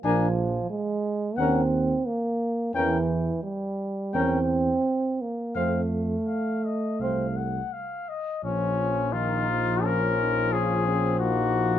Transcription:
0.04 tuba A#1, euphonium F3, french horn D4, flugelhorn A#4, trumpet G#5
0.70 euphonium G#3
1.37 tuba D#2, euphonium C4, french horn C#4, flugelhorn A#4, trumpet F#5
2.07 euphonium A#3
2.74 tuba E2, euphonium E3, french horn C#4, flugelhorn A#4, trumpet G5
3.43 euphonium G3
4.13 tuba E2, euphonium C4, french horn C#4, flugelhorn A#4, trumpet G5
5.21 euphonium A#3
5.55 tuba F2, euphonium A3, french horn C4, flugelhorn C5, trumpet F5
6.27 trumpet F5
6.65 trumpet D#5
7.00 tuba C2, french horn C4, flugelhorn C5, trumpet F5
7.37 trumpet F#5
7.73 trumpet F5
8.09 trumpet D#5
8.44 tuba A#1, french horn F3, trumpet C#4, flugelhorn C#4
9.13 french horn D#3, flugelhorn D#4, trumpet F4
9.49 french horn F3
9.84 euphonium C#4, flugelhorn C#4, trumpet A#4
10.20 euphonium D#4
10.52 flugelhorn C#4, euphonium F4, trumpet G#4
10.86 flugelhorn C4, euphonium C#4
11.19 flugelhorn A#3, euphonium D#4, trumpet F#4

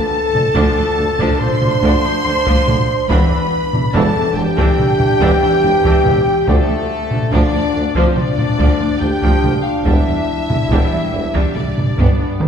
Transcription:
Already playing: trombone section F3 D4, french horn section A4, violin section A5
0.35 cello section D2, viola section F3 D4, taiko low-mid
0.55 double bass section D2, cello section D2, tuba D2, viola section F3 D4, taiko
0.76 cello section D2, viola section F3 D4
0.98 double bass section D2, cello section D2, tuba D2, viola section F3 D4
1.19 cello section D2, viola section F3 D4, taiko
1.38 french horn section C5, violin section C6, taiko low-mid
1.61 cello section D2, viola section F3 D4, taiko low-mid
1.81 double bass section D2, cello section D2, tuba D2, viola section F3 D4, taiko
2.04 cello section D2, viola section F3 D4
2.25 cello section D2, double bass section D2, tuba D2, viola section F3 D4
2.46 cello section D2, viola section F3 D4, taiko
2.67 cello section D2, double bass section D2, tuba D2, viola section F3 D4, taiko low-mid
3.08 double bass section E1, tuba E1, cello section E2, viola section E3 D4, trombone section E3 D4, french horn section B4, violin section B5, taiko
3.30 cello section E2, viola section E3 D4
3.73 cello section E2, viola section E3 D4, taiko low-mid
3.93 double bass section E1, tuba E1, cello section E2, viola section E3 D4, french horn section A4, violin section A5, taiko
4.15 cello section E2, viola section E3 D4
4.35 double bass section E1, tuba E1, cello section E2, viola section E3 D4, french horn section G4, violin section G5
4.57 cello section E2, viola section E3 D4, taiko
4.79 taiko low-mid
4.99 cello section E2, viola section E3 D4, taiko low-mid
5.20 double bass section E1, tuba E1, cello section E2, viola section E3 D4, taiko
5.42 cello section E2, viola section E3 D4
5.62 double bass section E1, tuba E1, cello section E2, viola section E3 D4
5.83 cello section E2, viola section E3 D4, taiko
6.04 double bass section E1, tuba E1, cello section E2, viola section E3 D4, taiko low-mid
6.47 cello section D2, double bass section D2, tuba D2, viola section F3 D4, trombone section F3 D4, french horn section A3, violin section A4, taiko
6.68 cello section D2, viola section F3 D4
7.11 cello section D2, viola section F3 D4, taiko low-mid
7.32 cello section D2, double bass section D2, tuba D2, viola section F3 D4, french horn section D4, violin section D5, taiko
7.53 cello section D2, viola section F3 D4
7.74 double bass section D2, cello section D2, tuba D2, viola section F3 D4
7.95 cello section D2, viola section F3 D4, french horn section C4, violin section C5, taiko
8.16 french horn section D4, violin section D5, taiko low-mid
8.37 cello section D2, viola section F3 D4, taiko low-mid
8.58 cello section D2, double bass section D2, tuba D2, viola section F3 D4, taiko
8.80 cello section D2, viola section F3 D4
9.00 double bass section D2, cello section D2, tuba D2, viola section F3 D4, french horn section G4, violin section G5
9.22 cello section D2, viola section F3 D4, taiko
9.43 double bass section D2, cello section D2, tuba D2, viola section F3 D4, taiko low-mid
9.63 french horn section F4, violin section F5
9.85 double bass section E1, tuba E1, cello section E2, viola section G3 D4, trombone section G3, french horn section E4, violin section E5, taiko
10.07 cello section E2, viola section G3 D4
10.50 cello section E2, viola section G3 D4, taiko low-mid
10.70 double bass section E1, tuba E1, cello section E2, viola section G3 D4, taiko
10.92 cello section E2, viola section G3 D4
11.12 double bass section E1, tuba E1, cello section E2, viola section G3 D4
11.34 cello section E2, viola section G3 D4, taiko
11.55 trombone section B3, french horn section D4, violin section D5, taiko low-mid
11.76 cello section G2, viola section B3 D4, taiko low-mid
11.97 double bass section G1, tuba G1, cello section G2, viola section B3 D4, taiko
12.19 cello section G2, viola section B3 D4
12.40 double bass section G1, tuba G1, cello section G2, viola section B3 D4, taiko mid

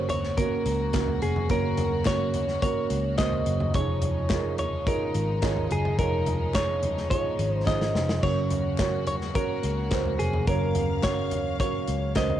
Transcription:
Already playing: picked electric bass F#1, upright piano C#3 A#3 C#4 F#4 A#4 C5, string section C#3 F#3 A#3 F#4
0.09 clean electric guitar C#5, closed hi-hat, floor tom
0.24 snare
0.37 upright piano A#3 C#4 F#4 C#5, clean electric guitar A#4, kick, closed hi-hat
0.66 picked electric bass C#2, closed hi-hat
0.93 upright piano A#3 C#4 F#4 A#4, kick, snare, clap, closed hi-hat
1.08 floor tom
1.22 picked electric bass F1, clean electric guitar G#4, closed hi-hat
1.36 floor tom
1.49 picked electric bass F#1, upright piano C#3 A#3 C#4 F#4 C#5, clean electric guitar A#4, kick, closed hi-hat
1.77 closed hi-hat, floor tom
2.05 upright piano A#3 C#4 F#4 A#4, clean electric guitar C#5, kick, snare, clap, closed hi-hat
2.34 closed hi-hat, floor tom
2.48 snare
2.62 upright piano A#3 C#4 F#4 A#4, clean electric guitar C#5, kick, closed hi-hat
2.90 picked electric bass C#2, closed hi-hat
3.18 upright piano A#3 C#4 F#4 C5, clean electric guitar D#5, kick, snare, clap, closed hi-hat
3.32 floor tom
3.46 picked electric bass F#1, closed hi-hat
3.60 floor tom
3.74 picked electric bass F1, string section F3 G#3 D#4, upright piano F3 D#4 F4 G#4 C#5, clean electric guitar C#5, kick, closed hi-hat
4.02 closed hi-hat, floor tom
4.30 upright piano D#4 F4 G#4 A#4, kick, snare, clap, closed hi-hat
4.58 clean electric guitar C#5, closed hi-hat, floor tom
4.87 upright piano D#4 F4 G#4 C#5, clean electric guitar A#4, kick, closed hi-hat
5.14 picked electric bass G#1, closed hi-hat
5.42 upright piano D#4 F4 G#4 C#5, kick, snare, clap, closed hi-hat
5.57 floor tom
5.71 picked electric bass F#1, clean electric guitar G#4, closed hi-hat
5.85 floor tom
5.99 picked electric bass F1, upright piano F3 D#4 F4 G#4 C#5, clean electric guitar A#4, kick, closed hi-hat
6.26 closed hi-hat, floor tom
6.54 upright piano D#4 F4 G#4 C#5, clean electric guitar C#5, kick, snare, clap, closed hi-hat
6.83 closed hi-hat, floor tom
6.97 snare
7.10 upright piano D#4 F4 G#4 C#5, clean electric guitar C#5, kick, closed hi-hat
7.39 picked electric bass G#1, closed hi-hat
7.52 clean electric guitar C5
7.66 upright piano D#4 F4 G#4 C5, clean electric guitar D#5, kick, snare, clap
7.81 snare
7.95 picked electric bass F1, snare
8.09 snare
8.22 picked electric bass F#1, upright piano C#3 C#4 F#4 A#4 C#5, string section F#3 A#3 F#4, clean electric guitar C#5, kick, splash
8.50 closed hi-hat, floor tom
8.78 upright piano C#4 F#4 A#4 C#5, kick, snare, clap, closed hi-hat
9.07 clean electric guitar C#5, closed hi-hat, floor tom
9.21 snare
9.33 upright piano C#4 F#4 A#4 C#5, clean electric guitar A#4, kick, closed hi-hat
9.63 picked electric bass C#2, closed hi-hat
9.91 upright piano C#4 F#4 A#4 C5, kick, snare, clap, closed hi-hat
10.06 floor tom
10.19 picked electric bass F1, clean electric guitar G#4, closed hi-hat
10.33 floor tom
10.47 picked electric bass F#1, upright piano C#3 C#4 F#4 A#4 C#5, clean electric guitar A#4, string section F5, kick, closed hi-hat
10.75 closed hi-hat, floor tom
11.03 upright piano C#4 F#4 A#4 C#5, clean electric guitar C#5, kick, snare, clap, closed hi-hat
11.31 closed hi-hat, floor tom
11.59 upright piano C#4 F#4 A#4 C#5, clean electric guitar C#5, kick, closed hi-hat
11.88 picked electric bass C#2, closed hi-hat
12.15 upright piano C#4 F#4 A#4 C5, clean electric guitar D#5, kick, snare, clap, closed hi-hat
12.30 floor tom

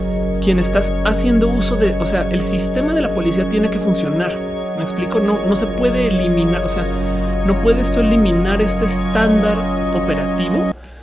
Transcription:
Already playing: analog synth bass F#1, analog synth pad F#3 C#4 G#4 A#4 D#5, synth texture C#5 C#6
0.22 analog synth pad D#5
4.39 analog synth bass F#1, analog synth pad F#3
5.37 analog synth pad F4

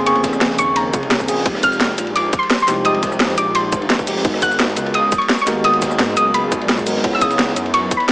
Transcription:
Already playing: detuned saw bass F1, tine electric piano C#3 A#3 C4 G#4, ambient pad F3 A#3
0.05 tine electric piano A#3 C4 C#4 G#4, synth pluck C#6, closed hi-hat, ride
0.15 ride
0.24 kick, snare, closed hi-hat, ride, shaker
0.33 cross-stick, shaker
0.41 detuned saw bass F1, snare, closed hi-hat, ride
0.50 snare
0.58 detuned saw bass D#2, synth pluck C#6, closed hi-hat, ride, shaker
0.76 synth pluck A#5, closed hi-hat, ride
0.93 detuned saw bass C2, kick, closed hi-hat, ride, shaker
1.03 ride
1.10 snare, closed hi-hat, ride
1.20 kick, shaker
1.28 detuned saw bass A#1, tine electric piano C#3 A#3 C4 G#4, closed hi-hat, open hi-hat, shaker
1.38 snare
1.45 detuned saw bass F1, tine electric piano F3 G#3 D#4 G4, ambient pad D#4, kick, closed hi-hat, ride
1.55 cross-stick, snare
1.63 synth pluck F6, kick, closed hi-hat, ride, shaker
1.72 ride, shaker
1.80 snare, closed hi-hat, ride
1.90 snare
1.98 detuned saw bass A#1, cross-stick, closed hi-hat, ride, shaker
2.07 ride
2.16 synth pluck D6, closed hi-hat, ride
2.33 kick, closed hi-hat, ride, shaker
2.39 synth pluck C6
2.43 ride
2.50 snare, closed hi-hat, ride
2.60 synth pluck C6, shaker
2.67 detuned saw bass C2, tine electric piano F3 G#3 D#4 G4, snare, closed hi-hat, ride, shaker
2.84 tine electric piano F3 G#3 D#4 G4, synth pluck D#6, closed hi-hat, ride
2.94 ride
3.03 kick, snare, closed hi-hat, ride, shaker
3.12 cross-stick, shaker
3.20 detuned saw bass F2, snare, closed hi-hat, ride
3.29 snare
3.37 detuned saw bass A#1, synth pluck D6, closed hi-hat, ride, shaker
3.55 synth pluck C6, closed hi-hat, ride
3.72 detuned saw bass G1, kick, closed hi-hat, ride, shaker
3.82 ride
3.89 snare, closed hi-hat, ride
3.99 kick, shaker
4.07 detuned saw bass F1, tine electric piano F3 G#3 D#4 G4, closed hi-hat, open hi-hat, shaker
4.17 snare
4.24 detuned saw bass G#1, ambient pad F#3 G#3 G#4, tine electric piano G#3 B3 F#4 A#4, kick, closed hi-hat, ride
4.34 cross-stick, snare
4.42 synth pluck F#6, kick, closed hi-hat, ride, shaker
4.51 ride, shaker
4.60 snare, closed hi-hat, ride
4.69 snare
4.76 detuned saw bass C#2, cross-stick, closed hi-hat, ride, shaker
4.86 ride
4.94 synth pluck D#6, closed hi-hat, ride
5.12 kick, closed hi-hat, ride, shaker
5.18 synth pluck C#6, ride
5.29 snare, closed hi-hat, ride
5.38 synth pluck C#6, shaker
5.46 detuned saw bass D#2, tine electric piano G#3 B3 F#4 A#4, snare, closed hi-hat, ride, shaker
5.63 tine electric piano G#3 A#3 B3 F#4, synth pluck D#6, closed hi-hat, ride
5.73 ride
5.82 kick, snare, closed hi-hat, ride, shaker
5.91 cross-stick, shaker
5.99 detuned saw bass G#2, snare, closed hi-hat, ride
6.08 snare
6.17 detuned saw bass C#2, synth pluck D#6, closed hi-hat, ride, shaker
6.34 synth pluck B5, closed hi-hat, ride
6.52 detuned saw bass A#1, kick, closed hi-hat, ride, shaker
6.61 ride
6.69 snare, closed hi-hat, ride
6.78 kick, shaker
6.86 detuned saw bass G#1, tine electric piano G#3 B3 F#4 A#4, closed hi-hat, open hi-hat, shaker
6.96 snare
7.03 detuned saw bass C#2, ambient pad E3 B4 D#5, tine electric piano B3 D#4 E4 C#5, kick, closed hi-hat, ride
7.13 synth pluck E6, cross-stick, snare
7.21 synth pluck D#6, kick, closed hi-hat, ride, shaker
7.30 ride, shaker
7.39 snare, closed hi-hat, ride
7.47 snare
7.56 detuned saw bass F#2, cross-stick, closed hi-hat, ride, shaker
7.66 ride
7.74 synth pluck C#6, closed hi-hat, ride
7.91 kick, closed hi-hat, ride, shaker
7.97 synth pluck B5, ride
8.08 snare

